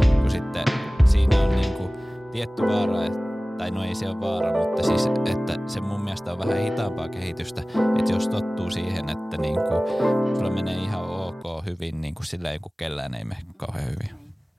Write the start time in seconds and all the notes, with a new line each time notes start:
Already playing: C2 C3 A3 D4 E4 C5
0.02 kick, closed hi-hat
0.67 snare, closed hi-hat
1.00 C2, kick
1.28 B1 B2 B3 E4 G4, kick, closed hi-hat
1.33 B4
1.51 snare
1.63 closed hi-hat
2.58 A2 A3 C4 G4
2.63 B4
4.22 G4 C5
4.40 B4 E5
4.55 A4 D5
4.73 G4 C5
4.83 C3 A3 D4 E4
4.88 C5
6.44 B2 B3 E4 G4
6.49 B4
7.74 A2 A3 C4 G4
7.79 B4
9.38 G4 C5
9.56 B4 E5
9.71 A4 D5
9.89 G4 C5
10.00 C3 A3 D4 E4
10.04 C5